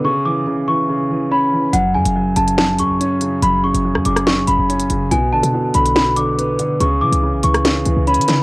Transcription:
<<
  \new Staff \with { instrumentName = "Celesta" } { \time 4/4 \key fis \minor \tempo 4 = 142 cis'''8 d'''4 cis'''4. b''4 | fis''8 gis''4 a''8 a''8 cis'''4. | b''8 cis'''4 d'''8 cis'''8 b''4. | gis''8 a''4 b''8 b''8 d'''4. |
cis'''8 d'''4 cis'''4. b''4 | }
  \new Staff \with { instrumentName = "Grand piano" } { \clef bass \time 4/4 \key fis \minor cis8 e8 cis8 e8 cis8 e8 cis'8 e8 | fis,8 cis8 fis,8 cis8 fis,8 cis8 cis'8 cis8 | fis,8 cis8 fis,8 cis8 fis,8 cis8 cis'8 cis8 | b,8 d8 b,8 d8 b,8 d8 b8 d8 |
cis8 e8 cis8 e8 cis8 e8 cis'8 e8 | }
  \new Staff \with { instrumentName = "808-style bass" } { \clef bass \time 4/4 \key fis \minor r1 | fis,,8 fis,16 fis,,8. fis,,4 fis,16 fis,,16 r4 | fis,,8. fis,,8 fis,16 fis,,4 fis,,16 fis,,8. fis,,8 | b,,8 a,,16 b,8. b,,2 d8 |
cis,8 cis16 cis,8 b,,16 cis,4 cis,16 cis,8 e16 cis8 | }
  \new DrumStaff \with { instrumentName = "Drums" } \drummode { \time 4/4 r4 r4 r4 r4 | hh8. hh16 r8 hh16 hh16 sn8 hh8 hh8 hh8 | hh8. hh16 r16 ss16 hh16 <hh ss>16 sn8 hh8 hh16 hh16 hh8 | hh8. hh16 r8 hh16 hh16 sn8 hh8 hh8 hh8 |
hh8. hh16 r8 hh16 <hh ss>16 <hh sn>8 hh8 \tuplet 3/2 { hh16 hh16 hh16 <hh sn>16 r16 r16 } | }
>>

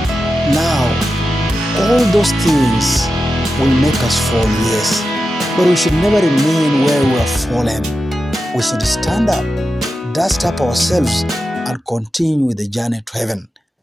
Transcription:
<<
  \new Staff \with { instrumentName = "Mandolin" } { \time 3/4 \key e \major \tempo 4 = 122 e''4 gis''4 r4 | r8 e''4 b''8 a''4 | gis''2~ gis''8 r8 | r2. |
r2. | r4. gis'8 fis'8 e'8 | dis'8 dis'8 cis'4 b8. r16 | r4. gis'8 fis'4 | }
  \new Staff \with { instrumentName = "Pedal steel guitar" } { \time 3/4 \key e \major r2. | r2. | r2. | b'4 gis'16 e'8 e'4~ e'16 |
e'2~ e'8. r16 | r2. | r2. | r2. | }
  \new Staff \with { instrumentName = "Steel-string acoustic guitar" } { \time 3/4 \key e \major <e, b, e gis b e'>4 <e gis b e'>4 <e gis b e'>4 | <a, e a cis' e'>4 <e a cis' e'>8 <a cis' e'>8 <e a cis' e'>4 | <e, b, e gis b e'>4 <gis b e'>8 <e gis b e'>8 <e gis b e'>4 | <e, b, e gis b e'>4 <e gis b e'>8 <e gis b e'>8 <e gis b e'>8 <e gis b e'>8 |
<e, b, e gis b e'>4 <e gis b e'>4 <e gis b e'>4 | <d a d' fis'>4 <d a d' fis'>4 <d a d' fis'>4 | <b dis' fis' cis''>4 <b dis' fis' cis''>8 <dis' fis' cis''>8 <b dis' fis' cis''>4 | <e, b, e gis b e'>4 <e gis b e'>8 <e gis b e'>8 <e gis b e'>8 <e gis b e'>8 | }
  \new Staff \with { instrumentName = "Overdriven electric guitar" } { \time 3/4 \key e \major <e, b, e gis b e'>4 <e gis b e'>8 <e gis b e'>8 <e gis b e'>4 | <a, e a cis' e'>4 <e a cis' e'>8 <a cis' e'>8 <e a cis' e'>4 | <e, b, e gis b e'>4 <e gis b e'>8 <e gis b e'>8 <e gis b e'>4 | e,8 gis8 e'8 b8 gis8 b8 |
e,8 gis8 e'8 b8 gis8 b8 | r2. | r2. | r2. | }
  \new Staff \with { instrumentName = "Picked electric bass" } { \clef bass \time 3/4 \key e \major r2 gis,,4 | a,,2 b,,4 | r2 e,,4 | e,,8 r2 r8 |
e,,8 r2 r8 | d,2 r4 | b,,2 r4 | e,2 r4 | }
  \new DrumStaff \with { instrumentName = "Drums" } \drummode { \time 3/4 <hh bd>4 <hh sn>4 <hh sn>4 | <cymc bd>4 <hh sn>4 <hh sn>4 | <hh bd>4 <hh sn>4 <hh sn>4 | <cymc bd>4 <hh sn>4 <hh sn>4 |
<hh bd>4 <hh sn>4 \tuplet 3/2 { sn8 toml8 tomfh8 } | <hh bd>4 hh4 <hh sn>4 | <hh bd>4 hh4 <hh sn>4 | <hh bd>4 hh4 <hh sn>4 | }
>>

